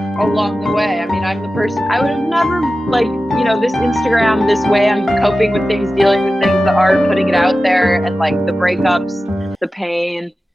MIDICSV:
0, 0, Header, 1, 2, 480
1, 0, Start_track
1, 0, Key_signature, -2, "minor"
1, 0, Tempo, 446097
1, 1194, Time_signature, 3, 2, 24, 8
1, 7424, Tempo, 469116
1, 8864, Tempo, 491803
1, 10078, End_track
2, 0, Start_track
2, 0, Title_t, "Grand piano"
2, 0, Program_c, 0, 0
2, 0, Control_c, 0, 64, 127
2, 0, Note_on_c, 0, 43, 48
2, 0, Note_on_c, 0, 79, 68
2, 148, Note_off_c, 0, 79, 0
2, 170, Note_on_c, 0, 84, 46
2, 219, Note_off_c, 0, 43, 0
2, 224, Note_on_c, 0, 82, 60
2, 238, Note_off_c, 0, 84, 0
2, 246, Note_on_c, 0, 55, 35
2, 248, Note_on_c, 0, 58, 36
2, 254, Note_on_c, 0, 62, 38
2, 682, Note_off_c, 0, 55, 0
2, 683, Note_off_c, 0, 58, 0
2, 685, Note_off_c, 0, 62, 0
2, 706, Note_on_c, 0, 84, 68
2, 713, Note_off_c, 0, 82, 0
2, 717, Note_on_c, 0, 55, 35
2, 726, Note_on_c, 0, 58, 34
2, 728, Control_c, 0, 64, 0
2, 732, Note_on_c, 0, 62, 36
2, 1151, Note_off_c, 0, 55, 0
2, 1156, Note_off_c, 0, 58, 0
2, 1159, Note_off_c, 0, 62, 0
2, 1178, Note_on_c, 0, 82, 68
2, 1189, Note_off_c, 0, 84, 0
2, 1194, Note_on_c, 0, 43, 48
2, 1397, Control_c, 0, 64, 127
2, 1662, Note_off_c, 0, 43, 0
2, 1666, Note_on_c, 0, 55, 35
2, 1677, Note_on_c, 0, 58, 36
2, 1682, Note_on_c, 0, 62, 37
2, 1901, Note_on_c, 0, 81, 66
2, 1909, Note_off_c, 0, 82, 0
2, 2107, Note_off_c, 0, 55, 0
2, 2113, Note_off_c, 0, 58, 0
2, 2115, Note_off_c, 0, 62, 0
2, 2134, Note_on_c, 0, 79, 68
2, 2147, Note_off_c, 0, 81, 0
2, 2162, Note_on_c, 0, 58, 36
2, 2163, Note_on_c, 0, 55, 38
2, 2168, Control_c, 0, 64, 0
2, 2172, Note_on_c, 0, 62, 41
2, 2580, Note_off_c, 0, 58, 0
2, 2581, Note_off_c, 0, 55, 0
2, 2585, Note_off_c, 0, 62, 0
2, 2600, Note_on_c, 0, 84, 78
2, 2610, Note_off_c, 0, 79, 0
2, 2618, Note_on_c, 0, 39, 48
2, 2799, Control_c, 0, 64, 127
2, 2830, Note_on_c, 0, 82, 71
2, 2840, Note_off_c, 0, 84, 0
2, 3072, Note_off_c, 0, 39, 0
2, 3086, Note_on_c, 0, 55, 37
2, 3093, Note_on_c, 0, 60, 35
2, 3096, Note_on_c, 0, 67, 39
2, 3530, Note_off_c, 0, 55, 0
2, 3534, Note_off_c, 0, 60, 0
2, 3535, Note_off_c, 0, 67, 0
2, 3557, Note_on_c, 0, 81, 72
2, 3563, Note_off_c, 0, 82, 0
2, 3569, Note_on_c, 0, 55, 41
2, 3576, Note_on_c, 0, 60, 38
2, 3582, Control_c, 0, 64, 0
2, 3583, Note_on_c, 0, 67, 44
2, 4006, Note_off_c, 0, 55, 0
2, 4009, Note_off_c, 0, 60, 0
2, 4013, Note_off_c, 0, 67, 0
2, 4023, Note_on_c, 0, 79, 82
2, 4040, Note_on_c, 0, 39, 54
2, 4043, Note_off_c, 0, 81, 0
2, 4253, Control_c, 0, 64, 127
2, 4258, Note_on_c, 0, 82, 75
2, 4272, Note_off_c, 0, 79, 0
2, 4507, Note_off_c, 0, 39, 0
2, 4524, Note_on_c, 0, 55, 39
2, 4528, Note_on_c, 0, 60, 39
2, 4529, Note_on_c, 0, 67, 45
2, 4742, Note_on_c, 0, 81, 69
2, 4755, Note_off_c, 0, 82, 0
2, 4967, Note_off_c, 0, 55, 0
2, 4969, Note_off_c, 0, 60, 0
2, 4970, Note_off_c, 0, 67, 0
2, 4997, Note_on_c, 0, 79, 80
2, 4998, Note_off_c, 0, 81, 0
2, 5014, Note_on_c, 0, 55, 43
2, 5021, Note_on_c, 0, 67, 50
2, 5023, Control_c, 0, 64, 0
2, 5023, Note_on_c, 0, 60, 44
2, 5444, Note_off_c, 0, 55, 0
2, 5448, Note_off_c, 0, 60, 0
2, 5448, Note_off_c, 0, 67, 0
2, 5461, Note_on_c, 0, 77, 96
2, 5479, Note_off_c, 0, 79, 0
2, 5491, Note_on_c, 0, 36, 59
2, 5682, Control_c, 0, 64, 127
2, 5704, Note_on_c, 0, 75, 64
2, 5706, Note_off_c, 0, 77, 0
2, 5945, Note_off_c, 0, 36, 0
2, 5968, Note_on_c, 0, 55, 45
2, 5973, Note_on_c, 0, 60, 47
2, 5973, Note_on_c, 0, 67, 49
2, 6414, Note_off_c, 0, 55, 0
2, 6416, Note_off_c, 0, 60, 0
2, 6417, Note_off_c, 0, 67, 0
2, 6444, Note_off_c, 0, 75, 0
2, 6454, Note_on_c, 0, 79, 89
2, 6460, Control_c, 0, 64, 0
2, 6463, Note_on_c, 0, 55, 46
2, 6472, Note_on_c, 0, 60, 49
2, 6475, Note_on_c, 0, 67, 50
2, 6901, Note_off_c, 0, 55, 0
2, 6906, Note_off_c, 0, 60, 0
2, 6907, Note_off_c, 0, 67, 0
2, 6917, Note_on_c, 0, 74, 90
2, 6940, Note_off_c, 0, 79, 0
2, 6941, Note_on_c, 0, 42, 67
2, 7128, Control_c, 0, 64, 127
2, 7163, Note_on_c, 0, 75, 75
2, 7167, Note_off_c, 0, 74, 0
2, 7410, Note_off_c, 0, 42, 0
2, 7415, Note_off_c, 0, 75, 0
2, 7420, Note_on_c, 0, 74, 77
2, 7434, Note_on_c, 0, 57, 43
2, 7437, Note_on_c, 0, 60, 44
2, 7443, Note_on_c, 0, 62, 48
2, 7863, Note_off_c, 0, 57, 0
2, 7865, Note_off_c, 0, 60, 0
2, 7868, Note_off_c, 0, 62, 0
2, 7881, Note_on_c, 0, 72, 78
2, 7897, Note_off_c, 0, 74, 0
2, 7897, Note_on_c, 0, 57, 45
2, 7904, Note_on_c, 0, 60, 43
2, 7908, Note_on_c, 0, 62, 49
2, 7909, Control_c, 0, 64, 0
2, 8334, Note_off_c, 0, 57, 0
2, 8338, Note_off_c, 0, 60, 0
2, 8340, Note_off_c, 0, 62, 0
2, 8361, Note_on_c, 0, 70, 69
2, 8367, Note_off_c, 0, 72, 0
2, 8377, Note_on_c, 0, 43, 59
2, 8557, Control_c, 0, 64, 127
2, 8848, Note_off_c, 0, 43, 0
2, 8858, Note_on_c, 0, 55, 41
2, 8862, Note_on_c, 0, 58, 40
2, 8869, Note_on_c, 0, 62, 45
2, 9304, Note_off_c, 0, 55, 0
2, 9306, Note_off_c, 0, 58, 0
2, 9309, Note_off_c, 0, 62, 0
2, 9328, Note_on_c, 0, 55, 41
2, 9334, Note_on_c, 0, 58, 42
2, 9344, Note_on_c, 0, 62, 47
2, 9355, Control_c, 0, 64, 0
2, 9780, Note_off_c, 0, 55, 0
2, 9783, Note_off_c, 0, 58, 0
2, 9788, Note_off_c, 0, 62, 0
2, 9816, Note_on_c, 0, 43, 55
2, 10014, Control_c, 0, 64, 127
2, 10078, Note_off_c, 0, 43, 0
2, 10078, Note_off_c, 0, 70, 0
2, 10078, End_track
0, 0, End_of_file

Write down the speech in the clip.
along the way. I mean, I'm the person I would have never like, you know, this Instagram, this way I'm coping with things, dealing with things, the art, putting it out there and like the breakups, the pain.